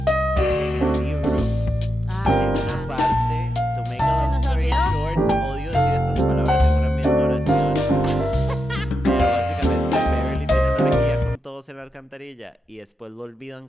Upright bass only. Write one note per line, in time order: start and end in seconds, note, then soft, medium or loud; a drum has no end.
0.00 0.47 C2 medium
0.50 1.34 D2 medium
1.38 2.21 A1 medium
2.25 2.65 G1 medium
2.68 3.09 F1 medium
3.12 3.95 A#1 medium
3.99 4.82 C2 medium
4.86 5.26 G1 medium
5.29 5.70 G1 medium
5.73 6.13 F1 medium
6.15 6.56 C#2 medium
6.60 7.42 D2 medium
7.46 8.29 G1 medium
8.33 9.16 C2 medium
9.19 9.62 F2 medium
9.62 10.05 D#2 medium
10.05 10.48 D2 medium
10.49 10.77 C2 medium
10.78 muted upright bass stroke soft
10.92 11.35 A#1 medium